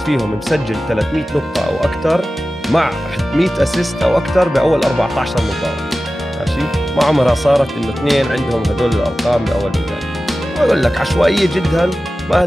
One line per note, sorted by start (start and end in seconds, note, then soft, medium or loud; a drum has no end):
0.00 0.97 C#3 medium
0.00 0.46 F3 medium
0.00 0.97 A#3 medium
0.00 0.46 C4 medium
0.00 0.47 C#4 medium
0.00 0.75 A#4 medium
0.00 0.97 C5 medium
0.05 0.18 A#3 medium
0.05 0.18 C#4 medium
0.05 0.19 F4 medium
0.05 0.19 C5 medium
0.05 closed hi-hat soft
0.19 0.39 A#1 medium
0.19 0.36 A#3 medium
0.19 0.33 C#4 medium
0.19 0.32 F4 medium
0.19 0.31 C5 medium
0.19 closed hi-hat medium
0.33 muted clean electric guitar stroke soft
0.46 0.66 A#1 medium
0.46 0.65 F3 medium
0.46 0.65 C4 medium
0.46 0.65 C#4 medium
0.46 0.66 D#4 loud
0.46 muted clean electric guitar stroke soft
0.46 snare loud
0.46 closed hi-hat medium
0.60 0.72 A#3 soft
0.60 0.73 C#4 soft
0.60 0.73 F4 medium
0.60 0.73 C5 medium
0.73 0.93 C#2 medium
0.73 0.93 F3 medium
0.73 0.91 A#3 medium
0.73 0.93 C4 medium
0.73 0.87 C#4 loud
0.73 0.93 C#4 medium
0.73 0.87 F4 medium
0.73 0.93 A#4 medium
0.73 0.86 C5 loud
0.73 open hi-hat medium
0.87 muted clean electric guitar stroke soft
1.01 1.21 D#2 loud
1.01 3.17 D#3 medium
1.01 1.29 F#3 medium
1.01 1.29 A#3 medium
1.01 3.17 D#4 medium
1.01 1.30 D#4 medium
1.01 3.17 F#4 medium
1.01 3.17 A#4 medium
1.01 1.30 A#4 medium
1.01 1.27 C#5 medium
1.01 muted clean electric guitar stroke soft
1.01 kick loud
1.01 closed hi-hat medium
1.14 1.27 A#3 medium
1.14 1.28 D#4 medium
1.14 1.28 F#4 medium
1.14 1.29 A#4 medium
1.28 1.48 D#2 medium
1.28 1.42 A#3 medium
1.28 1.42 D#4 medium
1.28 1.41 F#4 medium
1.28 1.41 A#4 medium
1.28 1.55 C5 medium
1.28 closed hi-hat medium
1.42 1.70 F#3 medium
1.42 1.70 A#3 medium
1.42 1.70 D#4 medium
1.42 1.71 C5 medium
1.42 muted clean electric guitar stroke soft
1.55 1.75 D#2 medium
1.55 2.13 C5 medium
1.55 muted clean electric guitar stroke soft
1.55 snare loud
1.55 clap medium
1.55 closed hi-hat medium
1.69 muted clean electric guitar stroke medium
1.83 2.12 D#2 medium
1.83 2.02 F#3 medium
1.83 2.00 A#3 medium
1.83 2.02 A#3 medium
1.83 1.96 D#4 medium
1.83 2.02 D#4 medium
1.83 1.96 F#4 medium
1.83 1.95 A#4 medium
1.83 2.02 A#4 medium
1.83 kick medium
1.83 closed hi-hat medium
1.96 muted clean electric guitar stroke soft
2.10 2.48 F#3 medium
2.10 2.48 A#3 medium
2.10 2.48 D#4 medium
2.10 2.48 A#4 medium
2.10 2.95 A#4 medium
2.10 muted clean electric guitar stroke soft
2.10 closed hi-hat medium
2.23 2.36 A#3 medium
2.23 2.36 D#4 soft
2.23 2.37 F#4 medium
2.23 2.37 A#4 medium
2.23 closed hi-hat soft
2.37 2.57 D#2 medium
2.37 2.54 A#3 medium
2.37 2.51 D#4 medium
2.37 2.50 F#4 medium
2.37 2.50 A#4 loud
2.37 closed hi-hat medium
2.51 muted clean electric guitar stroke soft
2.64 2.84 D#2 medium
2.64 2.84 F#3 medium
2.64 2.84 A#3 medium
2.64 2.84 D#4 medium
2.64 2.84 A#4 medium
2.64 muted clean electric guitar stroke soft
2.64 snare loud
2.64 clap medium
2.64 closed hi-hat medium
2.78 2.91 A#3 soft
2.78 2.91 D#4 soft
2.78 2.92 F#4 soft
2.78 2.92 A#4 medium
2.92 3.11 G#1 medium
2.92 3.11 F#3 medium
2.92 3.09 A#3 medium
2.92 3.11 A#3 medium
2.92 3.05 D#4 medium
2.92 3.11 D#4 medium
2.92 3.05 F#4 medium
2.92 3.11 A#4 medium
2.92 3.04 A#4 medium
2.92 3.22 C5 loud
2.92 open hi-hat medium
3.06 muted clean electric guitar stroke soft
3.19 3.39 A#1 medium
3.19 3.47 F3 medium
3.19 5.35 A#3 medium
3.19 3.48 A#3 medium
3.19 5.35 D4 medium
3.19 3.48 D4 medium
3.19 5.35 F4 medium
3.19 3.48 A#4 medium
3.19 4.84 D5 loud
3.19 muted clean electric guitar stroke medium
3.19 kick loud
3.19 closed hi-hat medium
3.33 3.45 A#3 medium
3.33 3.45 D4 medium
3.33 3.46 F4 medium
3.33 3.46 A#4 medium
3.46 3.66 A#1 loud
3.46 3.60 A#3 medium
3.46 3.60 D4 medium
3.46 3.59 F4 medium
3.46 3.59 A#4 medium
3.46 clap medium
3.46 closed hi-hat medium
3.60 3.88 F3 medium
3.60 3.88 A#3 medium
3.60 3.88 D4 medium
3.60 3.89 C5 medium
3.60 muted clean electric guitar stroke soft
3.60 kick medium
3.74 3.93 A#1 medium
3.74 muted clean electric guitar stroke soft
3.74 snare loud
3.74 clap medium
3.74 closed hi-hat medium
3.87 muted clean electric guitar stroke soft
4.00 4.31 A#1 medium
4.00 4.20 F3 medium
4.00 4.18 A#3 medium
4.00 4.20 A#3 medium
4.00 4.14 D4 medium
4.00 4.20 D4 medium
4.00 4.14 F4 loud
4.00 4.13 A#4 medium
4.00 4.20 A#4 loud
4.00 4.27 C6 medium
4.00 kick medium
4.00 closed hi-hat medium
4.14 muted clean electric guitar stroke soft
4.27 4.65 F3 medium
4.27 4.66 A#3 medium
4.27 4.66 D4 medium
4.27 4.66 C5 loud
4.27 4.54 A#5 medium
4.27 muted clean electric guitar stroke soft
4.27 kick medium
4.27 closed hi-hat medium
4.41 4.54 A#3 medium
4.41 4.54 D4 medium
4.41 4.55 F4 medium
4.41 4.55 A#4 medium
4.41 closed hi-hat soft
4.55 4.75 A#1 medium
4.55 4.72 A#3 medium
4.55 4.69 D4 medium
4.55 4.68 F4 medium
4.55 4.67 A#4 loud
4.55 4.81 A#5 medium
4.55 closed hi-hat medium
4.69 muted clean electric guitar stroke soft
4.82 5.02 A#1 medium
4.82 5.01 F3 medium
4.82 5.02 A#3 medium
4.82 5.02 D4 medium
4.82 5.02 A#4 loud
4.82 5.08 F#5 medium
4.82 muted clean electric guitar stroke medium
4.82 snare loud
4.82 clap medium
4.82 closed hi-hat medium
4.96 5.08 A#3 soft
4.96 5.09 D4 medium
4.96 5.09 F4 medium
4.96 5.10 A#4 medium
5.09 5.30 D2 medium
5.09 5.28 F3 medium
5.09 5.29 A#3 medium
5.09 5.27 A#3 medium
5.09 5.29 D4 medium
5.09 5.23 D4 medium
5.09 5.23 F4 medium
5.09 5.29 G#4 medium
5.09 5.22 A#4 medium
5.09 5.35 F5 medium
5.09 open hi-hat medium
5.23 muted clean electric guitar stroke soft
5.37 5.57 D#2 loud
5.37 9.70 A#2 medium
5.37 5.65 F#3 medium
5.37 5.66 A#3 medium
5.37 7.27 D#4 medium
5.37 5.66 D#4 medium
5.37 7.27 F#4 medium
5.37 7.27 A#4 medium
5.37 5.66 A#4 medium
5.37 5.51 A#4 medium
5.37 muted clean electric guitar stroke soft
5.37 kick loud
5.37 closed hi-hat medium
5.37 crash loud
5.51 5.63 A#3 medium
5.51 5.64 D#4 medium
5.51 5.64 F#4 medium
5.51 5.95 G#4 medium
5.51 5.65 A#4 medium
5.51 closed hi-hat medium
5.64 5.84 D#2 medium
5.64 5.78 A#3 medium
5.64 5.78 D#4 medium
5.64 5.77 F#4 medium
5.64 5.77 A#4 medium
5.64 closed hi-hat medium
5.77 6.06 F#3 medium
5.77 6.06 A#3 medium
5.77 6.06 D#4 medium
5.77 6.07 A#4 medium
5.77 muted clean electric guitar stroke soft
5.77 closed hi-hat soft
5.92 6.12 D#2 loud
5.92 6.06 A#4 loud
5.92 muted clean electric guitar stroke soft
5.92 snare loud
5.92 clap medium
5.92 closed hi-hat medium
5.92 tambourine medium
6.05 6.18 A#3 medium
6.05 6.18 D#4 medium
6.05 6.19 F#4 medium
6.05 6.19 A#4 medium
6.05 6.49 C#5 loud
6.05 closed hi-hat medium
6.18 6.39 D#2 loud
6.18 6.47 F#3 medium
6.18 6.32 A#3 medium
6.18 6.47 A#3 medium
6.18 6.47 D#4 medium
6.18 6.32 D#4 medium
6.18 6.32 F#4 medium
6.18 6.48 G#4 medium
6.18 6.31 A#4 medium
6.18 closed hi-hat medium
6.33 muted clean electric guitar stroke soft
6.33 closed hi-hat medium
6.46 6.66 D#2 loud
6.46 6.77 C5 loud
6.46 muted clean electric guitar stroke soft
6.46 kick loud
6.46 closed hi-hat medium
6.59 6.97 F#3 medium
6.59 6.98 A#3 medium
6.59 6.72 A#3 medium
6.59 6.98 D#4 medium
6.59 6.72 D#4 medium
6.59 6.73 F#4 medium
6.59 6.73 A#4 medium
6.59 6.98 A#4 medium
6.59 closed hi-hat soft
6.73 6.94 D#2 medium
6.73 6.87 A#3 medium
6.73 6.87 D#4 medium
6.73 6.86 F#4 medium
6.73 6.86 A#4 medium
6.73 7.59 A#4 loud
6.73 kick medium
6.73 closed hi-hat medium
6.87 muted clean electric guitar stroke soft
6.87 closed hi-hat soft
7.01 7.21 D#2 medium
7.01 muted clean electric guitar stroke soft
7.01 snare loud
7.01 clap medium
7.01 closed hi-hat loud
7.01 tambourine medium
7.14 7.28 F#3 medium
7.14 7.27 A#3 medium
7.14 7.29 D#4 medium
7.14 7.29 A#4 medium
7.14 muted clean electric guitar stroke soft
7.14 closed hi-hat soft
7.28 7.68 D#2 loud
7.28 7.42 A#3 medium
7.28 7.83 A#3 medium
7.28 9.72 A#3 medium
7.28 7.83 C4 medium
7.28 9.72 D4 medium
7.28 7.83 E4 medium
7.28 7.42 E4 medium
7.28 9.72 E4 medium
7.28 7.41 G4 medium
7.28 7.83 G4 medium
7.28 7.41 C5 medium
7.28 kick loud
7.28 open hi-hat medium
7.42 7.54 A#3 medium
7.42 7.55 E4 medium
7.42 7.55 G4 medium
7.42 7.55 C5 medium
7.42 closed hi-hat medium
7.55 7.95 G4 medium
7.55 muted clean electric guitar stroke soft
7.55 closed hi-hat medium
7.69 7.81 A#3 medium
7.69 7.82 E4 medium
7.69 7.82 G4 medium
7.69 7.83 C5 medium
7.69 closed hi-hat medium
7.83 8.02 D#2 medium
7.83 7.96 A#3 medium
7.83 7.96 E4 medium
7.83 7.96 G4 medium
7.83 7.95 C5 medium
7.83 closed hi-hat medium
7.94 8.25 E3 medium
7.94 8.25 A#3 medium
7.94 8.25 C4 medium
7.94 8.25 G4 medium
7.94 8.29 A4 medium
7.94 muted clean electric guitar stroke soft
7.94 closed hi-hat medium
8.10 8.30 D#2 loud
8.10 muted clean electric guitar stroke soft
8.10 snare loud
8.10 clap medium
8.10 closed hi-hat medium
8.10 tambourine medium
8.23 8.36 A#3 medium
8.23 8.37 E4 medium
8.23 8.37 G4 medium
8.23 8.37 C5 medium
8.23 closed hi-hat medium
8.30 8.68 G4 medium
8.37 8.57 D#2 medium
8.37 8.65 E3 medium
8.37 8.51 A#3 medium
8.37 8.66 A#3 medium
8.37 8.66 C4 medium
8.37 8.51 E4 medium
8.37 8.66 G4 medium
8.37 8.50 G4 medium
8.37 8.50 C5 medium
8.37 closed hi-hat medium
8.51 closed hi-hat medium
8.65 8.84 D#2 loud
8.65 9.48 A#4 medium
8.65 muted clean electric guitar stroke soft
8.65 kick loud
8.65 closed hi-hat medium
8.78 9.16 E3 medium
8.78 9.16 A#3 medium
8.78 8.90 A#3 medium
8.78 9.16 C4 medium
8.78 8.91 E4 medium
8.78 8.91 G4 medium
8.78 9.16 G4 medium
8.78 8.92 C5 medium
8.78 closed hi-hat soft
8.92 9.12 D#2 medium
8.92 9.05 A#3 medium
8.92 9.05 E4 medium
8.92 9.05 G4 medium
8.92 9.04 C5 medium
8.92 kick medium
8.92 closed hi-hat medium
9.05 muted clean electric guitar stroke soft
9.05 closed hi-hat medium
9.19 9.39 D#2 loud
9.19 muted clean electric guitar stroke soft
9.19 snare loud
9.19 clap medium
9.19 closed hi-hat loud
9.19 tambourine medium
9.33 9.61 E3 medium
9.33 9.61 A#3 medium
9.33 9.61 C4 medium
9.33 9.62 E4 medium
9.33 muted clean electric guitar stroke soft
9.33 closed hi-hat medium
9.46 9.66 C2 medium
9.46 9.60 A#3 medium
9.46 9.60 E4 medium
9.46 9.60 G4 medium
9.46 9.59 C5 medium
9.46 kick medium
9.46 open hi-hat medium
9.60 9.73 A#3 medium
9.60 9.74 E4 medium
9.60 9.74 G4 medium
9.60 9.74 C5 medium
9.60 closed hi-hat medium
9.74 9.94 D#2 loud
9.74 10.02 F3 medium
9.74 11.63 F3 medium
9.74 11.63 G#3 medium
9.74 10.02 C4 medium
9.74 11.63 D#4 medium
9.74 10.02 D#4 medium
9.74 10.03 G#4 medium
9.74 9.90 A#4 medium
9.74 muted clean electric guitar stroke soft
9.74 kick loud
9.74 closed hi-hat medium
9.88 10.00 C4 medium
9.88 10.00 D#4 medium
9.88 10.01 G#4 medium
9.88 10.31 G#4 loud
9.88 10.01 C5 medium
9.88 closed hi-hat medium
10.01 10.21 D#2 loud
10.01 10.14 C4 medium
10.01 10.15 D#4 medium
10.01 10.14 G#4 medium
10.01 10.13 C5 medium
10.01 closed hi-hat medium
10.14 10.43 F3 medium
10.14 10.43 C4 medium
10.14 10.43 D#4 medium
10.14 10.43 G#4 medium
10.14 muted clean electric guitar stroke soft
10.14 closed hi-hat medium
10.28 10.48 D#2 medium
10.28 10.45 A#4 loud
10.28 muted clean electric guitar stroke soft
10.28 snare loud
10.28 clap medium
10.28 closed hi-hat medium
10.28 tambourine medium
10.42 10.54 C4 medium
10.42 10.55 D#4 medium
10.42 10.55 G#4 medium
10.42 10.56 C5 medium
10.42 10.86 C#5 loud
10.42 closed hi-hat medium
10.55 10.75 D#2 loud
10.55 10.84 F3 medium
10.55 10.69 C4 medium
10.55 10.84 C4 medium
10.55 10.84 D#4 medium
10.55 10.69 D#4 medium
10.55 10.68 G#4 medium
10.55 10.84 A#4 medium
10.55 10.68 C5 medium
10.55 closed hi-hat medium
10.69 closed hi-hat medium
10.83 11.03 D#2 loud
10.83 11.14 C5 loud
10.83 muted clean electric guitar stroke soft
10.83 kick loud
10.83 closed hi-hat medium
10.96 11.34 F3 medium
10.96 11.34 C4 medium
10.96 11.08 C4 medium
10.96 11.09 D#4 medium
10.96 11.35 D#4 medium
10.96 11.09 G#4 medium
10.96 11.35 A#4 medium
10.96 11.10 C5 medium
10.96 closed hi-hat soft
11.10 11.30 D#2 medium
11.10 11.23 C4 medium
11.10 11.24 D#4 medium
11.10 11.23 G#4 medium
11.10 11.96 A#4 loud
11.10 11.23 C5 medium
11.10 kick medium
11.10 closed hi-hat medium
11.24 muted clean electric guitar stroke soft
11.24 closed hi-hat soft
11.37 11.57 D#2 medium
11.37 muted clean electric guitar stroke soft
11.37 snare loud
11.37 clap medium
11.37 closed hi-hat loud
11.37 tambourine medium
11.51 11.63 F3 medium
11.51 11.65 C4 medium
11.51 11.65 D#4 medium
11.51 11.65 G#4 medium
11.51 muted clean electric guitar stroke soft
11.51 closed hi-hat soft
11.64 12.04 D#2 medium
11.64 12.19 F3 medium
11.64 12.20 G#3 medium
11.64 11.78 C#4 medium
11.64 12.42 C#4 medium
11.64 12.20 C#4 medium
11.64 12.42 F4 medium
11.64 11.78 F4 medium
11.64 12.42 G#4 medium
11.64 11.78 G#4 medium
11.64 12.20 G#4 medium
11.64 11.77 C#5 loud
11.64 kick loud
11.64 open hi-hat medium
11.78 11.91 C#4 soft
11.78 11.91 F4 medium
11.78 11.92 G#4 medium
11.78 11.92 C#5 medium
11.78 closed hi-hat medium
11.92 12.32 G#4 medium
11.92 muted clean electric guitar stroke soft
11.92 closed hi-hat medium
12.06 12.18 C#4 medium
12.06 12.18 F4 medium
12.06 12.19 G#4 medium
12.06 12.19 C#5 medium
12.06 closed hi-hat medium
12.19 12.39 D#2 loud
12.19 12.33 C#4 medium
12.19 12.33 F4 medium
12.19 12.32 G#4 medium
12.19 12.32 C#5 medium
12.19 closed hi-hat medium
12.31 12.42 F3 medium
12.31 12.42 G#3 medium
12.31 12.42 C#4 medium
12.31 12.42 G#4 medium
12.31 12.42 A#4 medium
12.31 muted clean electric guitar stroke soft
12.31 kick loud
12.31 closed hi-hat medium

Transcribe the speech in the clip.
فيهم مسجل 300 نقطة أو أكثر مع 100 أسيست أو أكثر بأول 14 مباراة. ماشي؟ ما عمرها صارت إنه اثنين عندهم هدول الأرقام بأول بداية. بقول لك عشوائية جدا ما